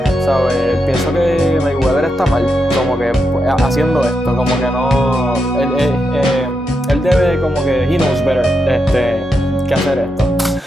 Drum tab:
HH |x-x-x-xxx-xxx-x-|x-x-x-xxx-x-x-x-|x-x-x-x-x-x-x-x-|
SD |----o-------o---|----o-------o---|----o-------o---|
BD |o-------o-o---o-|o-----o--------o|o-------o-o---o-|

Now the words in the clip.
¿sabes? Pienso que Mayweather está mal, como que pues, ha- haciendo esto, como que no. Él, él, eh, él debe, como que, he knows better, este, que hacer esto.